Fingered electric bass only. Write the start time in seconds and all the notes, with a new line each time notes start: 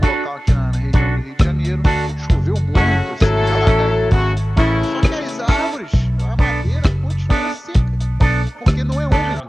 0.48 B1
0.94 B1
1.40 D2
2.30 F#1
2.76 F#1
3.22 G#1
3.67 A1
4.12 G#1
4.58 A1
5.94 B1
6.65 E1
6.85 F#1
7.76 B1
8.21 B1
8.67 D2